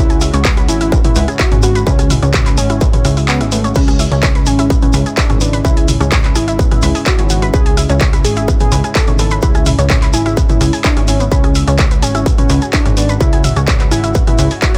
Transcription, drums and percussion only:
0.10 closed hi-hat, shekere
0.21 cross-stick, open hi-hat, shekere
0.33 closed hi-hat, shekere
0.45 kick, clap, closed hi-hat, shekere
0.57 cross-stick, closed hi-hat, shekere
0.68 open hi-hat, shekere
0.81 closed hi-hat, shekere
0.92 kick, cross-stick, closed hi-hat, shekere
1.04 closed hi-hat, mid tom, shekere
1.16 open hi-hat, shekere
1.28 cross-stick, closed hi-hat, shekere
1.39 kick, clap, open hi-hat, shekere
1.51 closed hi-hat, mid tom, shekere
1.63 cross-stick, open hi-hat, shekere
1.75 closed hi-hat, shekere
1.87 kick, closed hi-hat, shekere
1.99 cross-stick, closed hi-hat, shekere
2.10 mid tom, open hi-hat, shekere
2.23 closed hi-hat, shekere
2.34 kick, cross-stick, clap, closed hi-hat, mid tom, shekere
2.46 clap, closed hi-hat, shekere
2.57 open hi-hat, shekere
2.69 cross-stick, closed hi-hat, shekere
2.81 kick, closed hi-hat, shekere
2.93 closed hi-hat, mid tom, shekere
3.05 cross-stick, open hi-hat, shekere
3.17 open hi-hat, shekere
3.28 clap, closed hi-hat, shekere
3.41 cross-stick, closed hi-hat, shekere
3.52 open hi-hat, shekere
3.64 closed hi-hat, shekere
3.75 kick, closed hi-hat, crash, shekere
3.88 cross-stick, closed hi-hat, shekere
3.99 open hi-hat, shekere
4.12 closed hi-hat, shekere
4.23 kick, cross-stick, clap, closed hi-hat, shekere
4.35 closed hi-hat, shekere
4.46 open hi-hat, shekere
4.59 cross-stick, closed hi-hat, shekere
4.70 kick, closed hi-hat, shekere
4.82 closed hi-hat, mid tom, shekere
4.93 cross-stick, open hi-hat, shekere
5.06 closed hi-hat, shekere
5.17 kick, clap, open hi-hat, shekere
5.29 cross-stick, closed hi-hat, mid tom, shekere
5.41 open hi-hat, shekere
5.53 closed hi-hat, shekere
5.65 kick, cross-stick, closed hi-hat, shekere
5.77 closed hi-hat, shekere
5.88 mid tom, open hi-hat, shekere
6.01 cross-stick, closed hi-hat, shekere
6.12 kick, clap, closed hi-hat, mid tom, shekere
6.24 clap, closed hi-hat, shekere
6.35 cross-stick, open hi-hat, shekere
6.48 closed hi-hat, shekere
6.59 kick, closed hi-hat, shekere
6.71 cross-stick, closed hi-hat, mid tom, shekere
6.82 open hi-hat, shekere
6.95 open hi-hat, shekere
7.06 kick, cross-stick, clap, closed hi-hat, shekere
7.18 closed hi-hat, shekere
7.30 open hi-hat, shekere
7.42 cross-stick, closed hi-hat, shekere
7.54 kick, closed hi-hat, shekere
7.66 closed hi-hat, shekere
7.77 cross-stick, open hi-hat, shekere
7.89 closed hi-hat, shekere
8.00 kick, clap, closed hi-hat, shekere
8.13 cross-stick, closed hi-hat, shekere
8.25 open hi-hat, shekere
8.36 closed hi-hat, shekere
8.48 kick, cross-stick, closed hi-hat, shekere
8.60 closed hi-hat, mid tom, shekere
8.72 open hi-hat, shekere
8.84 cross-stick, closed hi-hat, shekere
8.95 kick, clap, open hi-hat, shekere
9.07 closed hi-hat, mid tom, shekere
9.19 cross-stick, open hi-hat, shekere
9.30 closed hi-hat, shekere
9.42 kick, closed hi-hat, shekere
9.55 cross-stick, closed hi-hat, shekere
9.66 mid tom, open hi-hat, shekere
9.79 closed hi-hat, shekere
9.89 kick, cross-stick, clap, closed hi-hat, mid tom, shekere
10.02 clap, closed hi-hat, shekere
10.13 open hi-hat, shekere
10.26 cross-stick, closed hi-hat, shekere
10.37 kick, closed hi-hat, shekere
10.49 closed hi-hat, mid tom, shekere
10.61 cross-stick, open hi-hat, shekere
10.73 open hi-hat, shekere
10.84 kick, clap, closed hi-hat, shekere
10.97 cross-stick, closed hi-hat, shekere
11.08 open hi-hat, shekere
11.20 closed hi-hat, shekere
11.32 kick, closed hi-hat, shekere
11.43 cross-stick, closed hi-hat, shekere
11.55 open hi-hat, shekere
11.67 closed hi-hat, shekere
11.79 kick, cross-stick, clap, closed hi-hat, shekere
11.91 closed hi-hat, shekere
12.02 open hi-hat, shekere
12.15 cross-stick, closed hi-hat, shekere
12.26 kick, closed hi-hat, shekere
12.38 closed hi-hat, mid tom, shekere
12.49 cross-stick, open hi-hat, shekere
12.62 closed hi-hat, shekere
12.73 kick, clap, open hi-hat, shekere
12.86 cross-stick, closed hi-hat, mid tom, shekere
12.97 open hi-hat, shekere
13.09 closed hi-hat, shekere
13.20 kick, cross-stick, closed hi-hat, shekere
13.32 closed hi-hat, shekere
13.44 mid tom, open hi-hat, shekere
13.56 cross-stick, closed hi-hat, shekere
13.68 kick, clap, closed hi-hat, mid tom, shekere
13.80 clap, closed hi-hat, shekere
13.91 cross-stick, open hi-hat, shekere
14.04 closed hi-hat, shekere
14.15 kick, closed hi-hat, shekere
14.27 cross-stick, closed hi-hat, mid tom, shekere
14.39 open hi-hat, shekere
14.50 open hi-hat, shekere
14.62 kick, cross-stick, clap, closed hi-hat, shekere
14.74 closed hi-hat, shekere

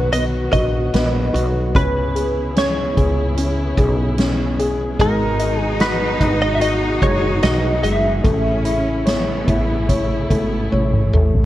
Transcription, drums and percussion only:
0.12 closed hi-hat
0.53 kick, closed hi-hat
0.94 snare, closed hi-hat
1.35 closed hi-hat
1.75 kick, closed hi-hat
2.16 closed hi-hat
2.56 snare, closed hi-hat
2.97 kick, closed hi-hat
3.37 closed hi-hat
3.77 kick, closed hi-hat
4.18 snare, closed hi-hat
4.59 closed hi-hat
4.99 kick, closed hi-hat
5.40 closed hi-hat
5.80 snare, closed hi-hat
6.21 kick, closed hi-hat
6.61 closed hi-hat
7.02 kick, closed hi-hat
7.42 snare, closed hi-hat
7.84 closed hi-hat
8.24 kick, closed hi-hat
8.65 closed hi-hat
9.07 snare, closed hi-hat
9.48 kick, closed hi-hat
9.89 kick, closed hi-hat
10.30 kick, closed hi-hat
10.72 high tom
10.93 mid tom
11.14 mid tom
11.35 floor tom

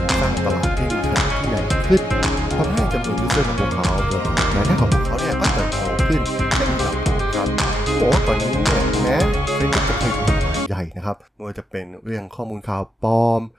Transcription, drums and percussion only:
0.10 kick, clap, closed hi-hat
0.23 closed hi-hat
0.37 closed hi-hat
0.50 closed hi-hat
0.63 kick, closed hi-hat
0.77 closed hi-hat
0.90 closed hi-hat
1.04 closed hi-hat
1.17 kick, clap, closed hi-hat
1.30 closed hi-hat
1.44 closed hi-hat
1.57 closed hi-hat
1.70 kick, closed hi-hat
1.84 closed hi-hat
1.97 closed hi-hat
2.10 kick, closed hi-hat
2.24 kick, clap, closed hi-hat
2.37 closed hi-hat
2.51 closed hi-hat
2.64 closed hi-hat
2.77 kick, closed hi-hat
2.91 closed hi-hat
3.04 closed hi-hat
3.18 closed hi-hat
3.31 kick, clap, closed hi-hat
3.44 closed hi-hat
3.58 closed hi-hat
3.71 closed hi-hat
3.85 kick, clap, closed hi-hat
3.98 closed hi-hat
4.11 closed hi-hat
4.25 kick, closed hi-hat
4.38 kick, clap, closed hi-hat, high tom
4.52 closed hi-hat, high tom
4.65 closed hi-hat, mid tom
4.78 closed hi-hat, mid tom
4.92 kick, closed hi-hat
5.05 closed hi-hat
5.18 open hi-hat
5.32 closed hi-hat
5.45 kick, clap, closed hi-hat
5.59 closed hi-hat
5.72 open hi-hat
5.85 closed hi-hat
5.99 kick, closed hi-hat
6.12 closed hi-hat
6.26 open hi-hat
6.39 kick, closed hi-hat
6.52 kick, clap, closed hi-hat
6.66 closed hi-hat
6.79 open hi-hat
6.93 closed hi-hat
7.06 kick, closed hi-hat
7.19 closed hi-hat
7.33 open hi-hat
7.46 closed hi-hat
7.59 kick, clap, closed hi-hat
7.73 closed hi-hat
7.86 open hi-hat
8.00 closed hi-hat
8.13 kick, clap, closed hi-hat
8.27 closed hi-hat
8.40 open hi-hat
8.53 kick, closed hi-hat
8.67 kick, clap, closed hi-hat
8.80 closed hi-hat
8.93 open hi-hat
9.07 closed hi-hat
9.20 kick, closed hi-hat
9.34 closed hi-hat
9.47 open hi-hat
9.60 closed hi-hat
9.74 kick, clap, closed hi-hat
9.87 closed hi-hat
10.01 open hi-hat
10.14 closed hi-hat
10.28 kick, closed hi-hat
10.41 closed hi-hat
10.54 open hi-hat

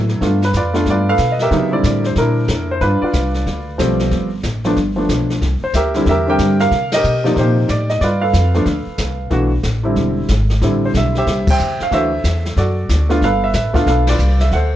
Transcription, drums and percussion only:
0.09 snare
0.21 brush sweep, kick, snare
0.42 snare
0.53 kick, snare, hi-hat pedal
0.74 snare
0.86 brush sweep, kick, snare
1.18 kick, snare, hi-hat pedal
1.39 snare
1.51 brush sweep, kick, snare
1.84 kick, snare, hi-hat pedal
2.04 snare
2.15 brush sweep, kick, snare
2.48 kick, snare, hi-hat pedal
2.81 brush sweep, kick, snare
3.13 kick, snare, hi-hat pedal
3.34 snare
3.46 brush sweep, kick, snare
3.79 kick, snare, hi-hat pedal
3.99 snare
4.11 brush sweep, kick, snare
4.43 kick, snare, hi-hat pedal
4.64 snare
4.76 brush sweep, kick, snare
5.09 kick, snare, hi-hat pedal
5.30 snare
5.41 brush sweep, kick, snare
5.73 kick, snare, hi-hat pedal
5.94 snare
6.06 brush sweep, kick, snare
6.38 kick, snare, hi-hat pedal
6.59 snare
6.71 brush sweep, kick, snare
6.92 snare, ride
7.04 hi-hat pedal
7.25 snare
7.36 brush sweep, kick, snare
7.68 kick, snare, hi-hat pedal
7.89 snare
8.01 brush sweep, kick, snare
8.33 kick, snare, hi-hat pedal
8.54 snare
8.65 brush sweep, kick, snare
8.98 kick, snare, hi-hat pedal
9.30 brush sweep, kick, snare
9.63 kick, snare, hi-hat pedal
9.96 brush sweep, kick, snare
10.28 kick, snare, hi-hat pedal
10.50 snare
10.61 brush sweep, kick, snare
10.94 kick, snare, hi-hat pedal
11.15 snare
11.27 brush sweep, kick, snare
11.47 kick, crash
11.59 hi-hat pedal
11.80 snare
11.91 brush sweep, kick, snare
12.24 kick, snare, hi-hat pedal
12.45 snare
12.57 brush sweep, kick, snare
12.89 kick, snare, hi-hat pedal
13.10 snare
13.21 brush sweep, kick, snare
13.53 kick, snare, hi-hat pedal
13.74 kick, snare
13.86 brush sweep, kick, snare
14.07 snare, ride
14.19 hi-hat pedal
14.40 snare
14.51 brush sweep, kick, snare

